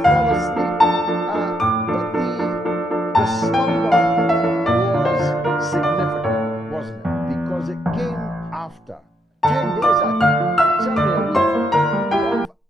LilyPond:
\new Staff \with { instrumentName = "Grand piano" } { \time 4/4 \key d \minor \tempo 4 = 78 << { f''4 a''4 d'''4 r4 | a''8 g''8 f''8 e''8 d''8 c''8 bes'8 d''8 | cis''2.~ cis''8 r8 | <a' a''>8 <d'' d'''>8 <f'' f'''>8 <e'' e'''>8 <d'' d'''>8 <c'' c'''>8 <bes' bes''>8 <g' g''>8 | } \\ { \tuplet 3/2 { d,8 <f d' a'>8 <f d' a'>8 <f d' a'>8 <f d' a'>8 <f d' a'>8 a,8 <f d' a'>8 <f d' a'>8 <f d' a'>8 <f d' a'>8 <f d' a'>8 } | \tuplet 3/2 { a,8 <e cis' a'>8 <e cis' a'>8 <e cis' a'>8 <e cis' a'>8 <e cis' a'>8 bes,8 <d d' f'>8 <d d' f'>8 <d d' f'>8 <d d' f'>8 <d d' f'>8 } | <a, a a'>4 e,4 a,,4 r4 | d16 f16 f'16 a16 d16 f16 f'16 a16 d16 g16 e'16 bes16 d16 g16 e'16 bes16 | } >> }